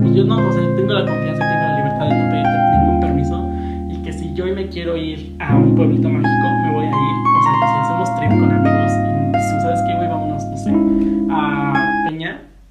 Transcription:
Already playing: A#2
0.00 D3 G#3 C4
0.06 F4
0.38 C5
1.07 D#5
1.41 G#5
2.07 A#2 G#3 C4 C#4 F4 F5
2.16 D4
2.44 G5
2.74 D#2 G3
2.78 A#3 C#4 E4
2.88 F4
5.49 A#2 G#3 C4
5.54 C#4 D#4 F4
6.24 G#5
6.93 C6
7.25 C#6
7.35 C6
7.46 A#5
7.54 C6
7.62 F5
8.26 G#2 G3 A#3
8.30 B3 D#4 F4 F5
8.37 C4
8.65 D#5
9.34 F5
10.66 G#3 C#4
10.71 D#4 E4
11.75 G#5

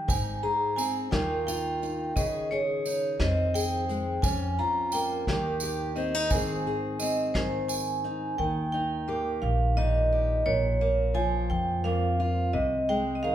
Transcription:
Already playing: D#3 G5
0.08 G#1 G#2 D#4 G#5, kick, closed hi-hat, tambourine
0.43 G#4 A#5, closed hi-hat
0.76 C4 G#5, closed hi-hat, tambourine
1.11 D#2 D#3 A#3 D#4 F4 G5, kick, snare, closed hi-hat
1.47 F4 G5, closed hi-hat, tambourine
1.82 D#4, closed hi-hat, tambourine
2.16 C#2 C#3 G#4 D#5, kick, closed hi-hat, tambourine
2.51 G#4 C#5, closed hi-hat
2.85 D#4, closed hi-hat, tambourine
3.19 F2 C4 D#5, kick, snare, closed hi-hat
3.54 G#4 G5, closed hi-hat, tambourine
3.89 G#3, closed hi-hat, tambourine
4.22 F2 C#4 G#5, kick, closed hi-hat, tambourine
4.58 F4 A#5, closed hi-hat
4.92 A#3 G5, closed hi-hat, tambourine
5.27 D#2 D#3 A#3 D#4 G4, kick, snare, closed hi-hat
5.60 G4, closed hi-hat, tambourine
5.96 C4 D#5, closed hi-hat, tambourine
6.15 D#4
6.30 G#1 G#2 D#3 C4 D#4 G#5, kick, closed hi-hat, tambourine
6.35 G#4
6.48 tambourine
6.66 G#4, closed hi-hat
7.00 C4 D#5, closed hi-hat, tambourine
7.34 G#2 D#3 C5, kick, snare, closed hi-hat
7.68 G#5, closed hi-hat, tambourine
8.04 D#4, closed hi-hat
8.38 D#2 D#3 G5
8.72 D#4 G5
9.08 A#3 G4
9.42 A#1 F5
9.77 A#2 D#4 D#5
10.12 G4
10.46 A#1 A#2 C#5
10.81 A#3
11.14 F3 F4 G#5
11.50 F2 G5
11.84 F2 A#3 F5
12.20 F4
12.53 C2 C3 D#5
12.89 G#3 G5
13.15 D#5
13.23 D#3 G#4 F5

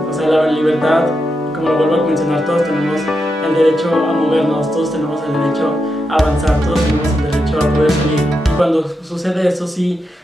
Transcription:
Already playing: D3 B3 D4 F#4 A4 C#5
0.82 D4 F#4 A4 D5
1.66 G3 D4 E4 G4 B4 D5
3.08 D4 G4 B4 D5
3.93 A3 C#4 E4 A4 C#5
5.34 C#4 E4 A4 C#5
6.19 D2 D3 D4 E4 F#4 A4 D5, kick, closed hi-hat
6.47 D2 D4, kick, closed hi-hat
6.62 C#4
6.76 D2 D4, snare, closed hi-hat
6.90 mid tom
7.04 D2 E4, closed hi-hat
7.18 F#4
7.32 D2 E4, closed hi-hat
7.61 D2 D4 F#4 A4 D5, closed hi-hat
7.75 D4
7.89 D2 E4, snare, closed hi-hat
8.17 D2 F#4, closed hi-hat
8.31 E4
8.46 D2 D4 E4 F#4 A4 D5, kick, closed hi-hat

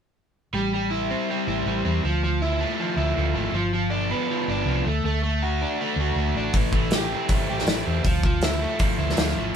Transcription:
0.53 A1 G3
0.74 G3
0.90 E4
1.10 C4
1.30 G3
1.47 A1 E4
1.66 A1 G3
1.85 E2 C4
2.04 D2 F3
2.24 F3
2.42 E4
2.60 A3
2.80 F3
2.96 D2 E4
3.17 D2 F3
3.34 G#1 A3
3.52 G1 F3
3.74 F3
3.90 D4
4.11 B3
4.30 F3
4.48 G1 D4
4.66 C2 F3
4.85 D2 A3
5.04 D2 A3
5.23 A3
5.43 F#4
5.62 D4
5.81 A3
5.96 D2
6.01 F#4
6.15 D2 A3
6.34 A1 D4
6.53 A1 E3, kick, open hi-hat
6.73 A3, kick
6.91 snare, open hi-hat
6.95 G4
7.13 C4
7.29 A3, kick, open hi-hat
7.50 A1 G4
7.59 snare
7.66 A1 A3, snare, open hi-hat
7.86 E2 C4
8.04 D2 F3, kick, open hi-hat
8.23 F3, kick
8.41 E4, snare, open hi-hat
8.62 A3
8.79 F3, kick, open hi-hat
8.99 D2 E4
9.10 snare
9.17 D2 F3, snare, open hi-hat
9.28 snare
9.36 G#1 A3

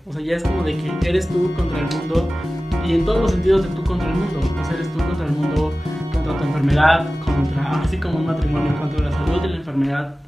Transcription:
0.44 D#2 F#3 C#4 D#4 F4 F#4 A#4 F5 C#6, kick, closed hi-hat
0.59 muted clean electric guitar stroke, closed hi-hat
0.72 D#3, muted clean electric guitar stroke, open hi-hat
0.88 F#3 C#4 F4 A#4, closed hi-hat
1.02 D#2 D#3, muted clean electric guitar stroke, kick, snare, closed hi-hat
1.16 muted clean electric guitar stroke, closed hi-hat
1.29 D#3 F#3 C#4 F4, open hi-hat
1.45 D#3 C#4 F4, muted clean electric guitar stroke, closed hi-hat
1.58 A#1 D#3, muted clean electric guitar stroke, kick, closed hi-hat
1.73 F#3 C#4 F4 A#4, closed hi-hat
1.87 D#3 F#3 C#4 F4 A#4, open hi-hat
2.02 muted clean electric guitar stroke, closed hi-hat
2.15 D#2 C#4 F4, muted clean electric guitar stroke, kick, snare, closed hi-hat
2.29 D#3 F#3 C#4 F4 A#4, closed hi-hat
2.43 D#3 C#4 F4, muted clean electric guitar stroke, open hi-hat
2.58 muted clean electric guitar stroke, closed hi-hat
2.72 D#2 F#3 C#4 F4 A#4, kick, closed hi-hat
2.86 muted clean electric guitar stroke, closed hi-hat
2.99 D#3, muted clean electric guitar stroke, open hi-hat
3.15 F#3 C#4 F4 A#4, closed hi-hat
3.28 D#2 D#3, muted clean electric guitar stroke, kick, snare, closed hi-hat
3.43 muted clean electric guitar stroke, closed hi-hat
3.56 D#3 F#3 C#4 F4, open hi-hat
3.71 D#3 C#4 F4, muted clean electric guitar stroke, closed hi-hat
3.85 A#1 D#3, muted clean electric guitar stroke, kick, closed hi-hat
4.00 F#3 C#4 F4 A#4, closed hi-hat
4.13 D#3 F#3 C#4 F4 A#4, open hi-hat
4.28 muted clean electric guitar stroke, closed hi-hat
4.42 D#2 C#4 F4, muted clean electric guitar stroke, kick, snare, closed hi-hat
4.57 D#3 F#3 C#4 F4 A#4, closed hi-hat
4.71 D#3 C#4 F4, open hi-hat
4.85 muted clean electric guitar stroke, closed hi-hat
4.99 D#2 F#3 C#4 F4 A#4 F#5, kick, closed hi-hat
5.14 muted clean electric guitar stroke, closed hi-hat
5.27 D#3, muted clean electric guitar stroke, open hi-hat
5.43 F#3 C#4 F4 A#4, closed hi-hat
5.56 D#2 D#3, muted clean electric guitar stroke, kick, snare, closed hi-hat
5.71 muted clean electric guitar stroke, closed hi-hat
5.85 D#3 F#3 C#4 F4, open hi-hat
6.00 D#3 C#4 F4, muted clean electric guitar stroke, closed hi-hat
6.14 A#1 D#3, muted clean electric guitar stroke, kick, closed hi-hat
6.29 F#3 C#4 F4 A#4, closed hi-hat
6.42 D#3 F#3 C#4 F4 A#4, open hi-hat
6.56 muted clean electric guitar stroke, closed hi-hat
6.70 D#2 C#4 F4, muted clean electric guitar stroke, kick, snare, closed hi-hat
6.84 D#3 F#3 C#4 F4 A#4, closed hi-hat
6.98 D#3 C#4 F4, muted clean electric guitar stroke, open hi-hat
7.13 muted clean electric guitar stroke, closed hi-hat
7.27 D#2 F#3 C#4 F4 A#4, kick, snare
7.42 muted clean electric guitar stroke, snare
7.55 D#3, muted clean electric guitar stroke
7.70 F#3 C#4 F4 A#4, snare
7.83 D#2 D#3, muted clean electric guitar stroke, kick, high tom
7.98 muted clean electric guitar stroke
8.12 D#3 F#3 C#4 F4, high tom
8.26 D#3 C#4 F4, muted clean electric guitar stroke, mid tom
8.40 A#1 D#3, muted clean electric guitar stroke, kick
8.55 F#3 C#4 F4 A#4, mid tom
8.68 D#3 F#3 C#4 F4 A#4, mid tom
8.84 muted clean electric guitar stroke
8.97 D#2, muted clean electric guitar stroke, kick, mid tom
9.12 F#3 C#4 F4 A#4, floor tom
9.26 D#2 F#3 C#4 F4 F#4 A#4 D#5 F5, kick, crash

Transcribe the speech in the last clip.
O sea, ya es como de que eres tú contra el mundo. Y en todos los sentidos de tú contra el mundo. O sea, eres tú contra el mundo, contra tu enfermedad, contra, ahora sí como un matrimonio, contra la salud y la enfermedad